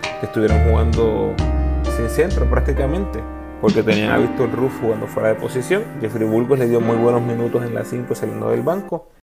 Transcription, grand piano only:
0.00 0.94 D#3 medium
0.00 0.94 F3 soft
0.00 0.95 A#3 soft
0.00 0.95 D4 medium
0.00 1.86 F4 medium
0.00 0.45 G4 medium
0.00 1.86 D5 medium
0.00 0.50 D#5 medium
0.49 1.36 A4 medium
0.49 1.42 F5 loud
0.94 1.35 D#3 soft
0.94 1.35 F3 soft
0.94 1.36 A#3 soft
0.94 1.36 D4 medium
1.39 2.00 D3 medium
1.39 2.00 D#3 medium
1.39 2.00 F3 soft
1.39 2.00 A#3 soft
1.39 1.82 G4 medium
1.39 1.82 D#5 loud
1.86 2.72 F4 medium
1.86 2.79 D5 medium
2.77 3.75 D#4 medium
2.77 3.74 C5 medium
4.07 6.78 F2 medium
4.07 6.79 D#3 medium
4.11 4.18 A3 medium
4.11 6.81 C4 medium
4.16 6.84 A#3 medium
4.16 6.83 D4 medium
4.16 6.84 G4 medium
6.80 8.89 F3 medium
6.80 8.89 A3 medium
6.85 8.89 C4 medium
6.85 8.89 D4 medium
6.91 6.94 F4 medium
6.97 8.89 G4 medium

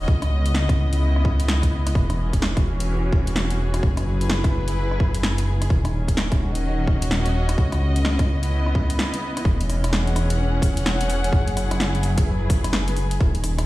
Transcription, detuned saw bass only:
0.08 1.94 C#2 medium
1.95 3.81 E1 medium
3.83 5.69 F#1 medium
5.70 7.56 D#1 medium
7.58 8.99 C#2 medium
9.45 11.31 E1 medium
11.33 13.19 F#1 medium
13.20 13.65 D#1 medium

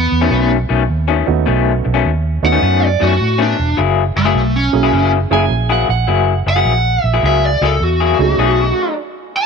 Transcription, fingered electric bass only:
0.12 0.28 E2 medium
0.31 0.64 B1 loud
0.70 0.86 B1 medium
0.89 1.22 D#2 medium
1.28 1.44 D#2 medium
1.48 1.80 B1 loud
1.86 2.02 B1 medium
2.05 2.38 D#2 medium
2.43 2.59 D#2 medium
2.62 2.95 F#2 medium
3.02 3.17 F#2 medium
3.21 3.53 A2 medium
3.59 3.75 E1 medium
3.78 4.11 F#1 medium
4.16 4.32 F#1 medium
4.35 4.68 B1 medium
4.74 4.90 B1 medium
4.93 5.25 F#1 medium
5.31 5.47 F#1 medium
5.50 5.83 A#1 medium
5.89 6.05 A#1 medium
6.08 6.41 F#1 medium
6.46 6.63 F#1 medium
6.65 6.98 A#1 medium
7.04 7.20 A#1 medium
7.23 7.56 C#2 medium
7.61 7.78 C#2 medium
7.80 8.13 E2 medium
8.19 8.35 C#2 loud
8.38 8.71 B1 loud

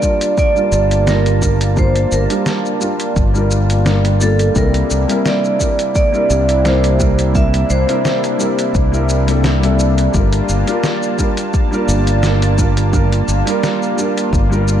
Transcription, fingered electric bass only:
0.72 2.05 G1 medium
2.12 2.26 G1 medium
3.16 4.49 G1 medium
4.56 4.82 C2 medium
4.91 5.05 C2 medium
6.30 7.63 C2 loud
7.70 7.84 C2 medium
8.75 10.07 C2 medium
10.14 10.40 G1 medium
10.49 10.63 G1 medium
11.88 13.21 G1 medium
13.28 13.42 G1 medium
14.33 14.80 G1 medium

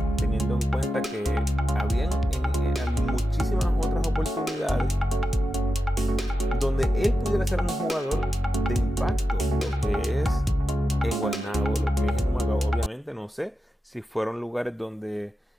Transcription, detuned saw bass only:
0.00 0.17 C#2 loud
0.19 0.81 C#2 medium
1.26 1.88 C#2 medium
1.90 2.53 C#2 medium
2.54 3.17 C#2 medium
3.18 3.60 G#1 medium
3.62 4.24 F#1 loud
4.69 5.31 F#1 medium
5.33 5.96 F#1 medium
5.97 7.03 F#1 medium
7.04 7.67 F#1 medium
8.11 8.74 F#1 medium
8.76 9.38 F#1 loud
9.40 10.45 C#2 medium
10.47 11.10 C#2 loud
11.54 12.17 C#2 loud
12.19 12.81 C#2 medium
12.83 12.86 C#2 medium

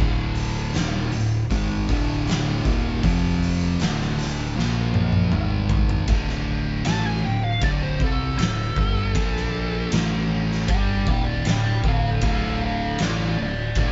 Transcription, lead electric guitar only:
6.87 7.05 A5 loud
7.06 7.25 G#5 medium
7.25 7.44 G5 medium
7.44 7.63 F5 medium
7.64 7.82 D5 medium
7.83 8.01 C5 medium
8.03 8.37 A4 loud
8.38 9.88 A4 loud
10.69 11.08 D5 medium
10.69 11.07 G5 medium
11.09 11.45 D5 medium
11.09 11.46 G5 medium
11.49 11.84 D5 medium
11.49 11.86 G5 medium
11.88 12.23 A4 medium
11.88 12.24 F5 medium
12.26 12.60 A4 medium
12.26 12.62 F5 medium
12.65 13.00 A4 medium
12.65 13.01 F5 loud
13.02 13.37 F4 medium
13.02 13.39 D5 medium
13.42 13.76 F4 medium
13.42 13.78 D5 medium
13.78 13.91 F4 medium
13.78 13.91 D5 medium

